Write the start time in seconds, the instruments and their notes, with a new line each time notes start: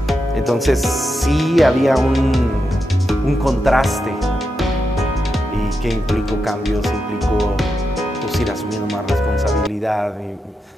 Already playing: analog synth bass G#1, kora G#3 B3 E4 G#4
0.09 kora C#3, kick, closed hi-hat, cabasa
0.46 cabasa
0.64 analog synth bass B1, closed hi-hat, cabasa
0.83 kora B3 E4 G#4, kick, closed hi-hat, cabasa
1.21 analog synth bass C#2, kora B3, cabasa
1.40 closed hi-hat, cabasa
1.58 kora G#3, kick, snare, closed hi-hat, low conga, cabasa
1.96 analog synth bass C#2, kora B3 E4 G#4, cabasa
2.15 closed hi-hat, cabasa
2.34 kora E4, kick, closed hi-hat, cabasa
2.52 analog synth bass G#1
2.71 low conga, cabasa
2.81 cabasa
2.90 analog synth bass F#2, closed hi-hat, cabasa
3.00 cabasa
3.09 analog synth bass G#1, kora G#2, kick, closed hi-hat, cabasa
3.47 cabasa
3.65 analog synth bass F#1, cabasa
3.84 kora B3 D#4 G#4, kick, closed hi-hat, low conga, cabasa
4.21 analog synth bass G#1, kora B3, cabasa
4.41 closed hi-hat, cabasa
4.59 analog synth bass G#1, kora F#3, kick, snare
4.97 kora B3 D#4 G#4, low conga, cabasa
5.15 analog synth bass G#1, cabasa
5.25 closed hi-hat
5.34 kora D#4, kick, closed hi-hat, cabasa
5.53 analog synth bass D#1
5.71 cabasa
5.90 closed hi-hat, cabasa
6.09 kora G#2, kick, closed hi-hat, low conga, cabasa
6.28 closed hi-hat
6.47 cabasa
6.65 analog synth bass F#1, closed hi-hat, cabasa
6.75 cabasa
6.84 kora B3 D#4 G#4, kick, closed hi-hat, cabasa
6.94 cabasa
7.21 analog synth bass G#1, kora B3, low conga, cabasa
7.40 closed hi-hat, cabasa
7.59 kora F#3, kick, snare, closed hi-hat, cabasa
7.78 analog synth bass F#1, cabasa
7.96 kora B3 D#4 G#4, cabasa
8.15 closed hi-hat, cabasa
8.21 closed hi-hat
8.28 closed hi-hat
8.34 kora D#4, kick, closed hi-hat, low conga, cabasa
8.40 closed hi-hat
8.46 closed hi-hat
8.71 cabasa
8.90 closed hi-hat, cabasa
9.08 analog synth bass C#2, kora C#3, ambient pad G#4 C#5 E5 B5, flugelhorn B4, kick, closed hi-hat, low conga, cabasa
9.47 flugelhorn G#4, cabasa
9.56 cabasa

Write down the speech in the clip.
Entonces sí había un, contraste y que implicó cambios, implicó pues, ir asumiendo más responsabilidad, y